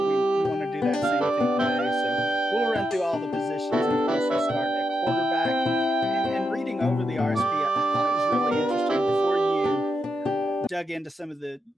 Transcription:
0.00 0.41 E3 medium
0.00 1.40 G3 medium
0.00 0.42 C4 medium
0.00 0.45 E4 medium
0.00 0.44 G4 medium
0.45 0.98 G2 medium
0.45 1.04 G4 medium
0.82 0.93 B3 medium
0.93 1.60 D4 soft
1.02 1.56 D3 medium
1.02 2.75 G4 medium
1.02 1.20 F5 medium
1.21 1.29 A4 soft
1.21 1.27 B4 soft
1.21 1.58 D5 medium
1.40 2.73 B3 medium
1.59 2.14 G2 medium
1.59 2.73 D4 medium
1.59 1.66 C5 medium
1.59 1.66 E5 medium
1.59 1.78 G5 medium
1.79 2.91 G5 medium
2.18 2.71 D3 medium
2.75 3.29 G2 medium
2.75 2.91 E4 medium
2.91 3.31 G4 medium
3.13 3.89 D4 medium
3.33 3.86 D3 medium
3.33 5.06 G4 medium
3.72 5.04 B3 medium
3.72 3.81 E4 medium
3.72 3.80 F#4 medium
3.72 4.07 A4 medium
3.90 4.44 G2 medium
3.90 5.03 D4 medium
4.08 4.16 E4 medium
4.08 4.14 G4 medium
4.08 4.27 B4 medium
4.30 4.37 B4 medium
4.30 4.38 C#5 medium
4.30 4.52 E5 medium
4.50 5.02 D3 medium
4.50 4.87 G5 medium
4.90 6.56 G5 medium
5.07 5.60 C3 medium
5.07 5.64 E4 medium
5.45 6.22 C4 medium
5.65 6.18 E3 medium
5.65 7.37 E4 medium
6.02 8.32 G3 medium
6.24 6.76 G2 medium
6.24 7.35 C4 medium
6.81 7.16 B2 medium
7.18 7.37 A2 medium
7.37 7.90 G2 medium
7.37 7.94 G4 medium
7.37 8.47 D5 loud
7.76 8.52 D4 medium
7.94 8.47 D3 medium
7.94 10.25 G4 medium
8.32 10.63 B3 medium
8.51 9.04 G2 medium
8.51 9.65 D4 medium
8.51 8.72 A#4 medium
8.71 8.89 F4 medium
8.90 8.97 C4 medium
8.90 8.96 E4 medium
8.90 10.00 G4 loud
9.08 9.61 D3 medium
9.64 10.18 G2 medium
9.64 10.03 D4 medium
10.04 10.67 D4 medium
10.25 10.67 D3 medium
10.25 10.67 G4 medium
10.64 10.67 B3 medium

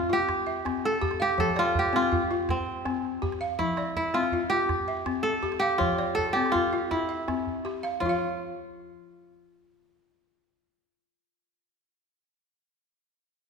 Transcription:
0.00 1.26 F4 medium
0.10 0.28 F4 medium
0.10 1.21 G4 loud
0.20 calabash click soft
0.29 calabash thump medium
0.29 calabash click medium
0.47 1.02 E5 medium
0.47 calabash click soft
0.57 calabash click soft
0.65 1.02 C4 medium
0.65 calabash thump medium
0.65 calabash click medium
0.85 1.40 A4 medium
0.85 calabash click soft
1.02 1.38 G4 medium
1.02 calabash thump medium
1.11 calabash click medium
1.20 1.79 G4 medium
1.20 1.57 F5 medium
1.38 1.75 F3 medium
1.38 2.72 A4 medium
1.38 calabash thump medium
1.48 calabash click soft
1.56 1.95 F4 loud
1.56 2.12 D5 medium
1.56 calabash click medium
1.75 3.20 G4 medium
1.75 calabash thump medium
1.75 calabash click soft
1.93 2.30 C4 medium
1.93 3.47 F4 medium
2.03 calabash click soft
2.12 2.29 F4 medium
2.12 calabash thump medium
2.31 2.49 F4 medium
2.41 calabash click soft
2.49 4.30 C4 medium
2.49 calabash thump medium
2.49 calabash click medium
2.77 calabash click soft
2.85 3.22 C4 medium
2.85 calabash thump medium
2.85 calabash click medium
3.05 calabash click soft
3.22 3.59 G4 medium
3.22 calabash thump medium
3.32 calabash click medium
3.41 3.78 F5 medium
3.59 3.96 F3 medium
3.59 3.96 E4 medium
3.59 calabash thump medium
3.68 calabash click soft
3.77 4.33 D5 medium
3.77 calabash click medium
3.96 4.20 E4 medium
3.96 calabash thump medium
4.14 4.51 C4 medium
4.14 5.66 F4 medium
4.23 calabash click soft
4.32 4.50 F4 medium
4.32 calabash thump medium
4.50 4.69 F4 medium
4.50 5.59 G4 loud
4.60 calabash click soft
4.69 calabash thump medium
4.69 calabash click medium
4.87 5.43 E5 medium
4.87 calabash click soft
4.97 calabash click soft
5.06 5.43 C4 medium
5.06 calabash thump medium
5.06 calabash click medium
5.23 6.14 A4 medium
5.23 calabash click soft
5.43 5.80 G4 medium
5.43 calabash thump medium
5.52 calabash click medium
5.59 6.33 G4 medium
5.59 5.98 F5 medium
5.78 6.16 F3 medium
5.78 6.51 F4 medium
5.78 calabash thump medium
5.98 6.54 D5 medium
5.98 calabash click medium
6.08 calabash click soft
6.15 7.47 A4 medium
6.15 calabash thump medium
6.33 6.72 C4 medium
6.33 7.74 G4 medium
6.46 calabash click soft
6.52 6.97 F4 medium
6.52 6.72 F4 medium
6.52 calabash thump medium
6.52 calabash click soft
6.73 6.91 F4 medium
6.91 8.06 E4 medium
6.91 calabash thump medium
6.91 calabash click medium
7.09 7.64 E5 medium
7.28 7.64 C4 medium
7.28 calabash thump medium
7.28 calabash click medium
7.47 calabash thump soft
7.65 8.01 G4 medium
7.65 calabash click soft
7.83 8.08 F5 medium
7.83 calabash click medium
8.00 11.72 F3 medium
8.00 11.68 F4 medium
8.00 calabash thump medium
8.06 11.74 F4 medium
8.06 11.76 F5 medium

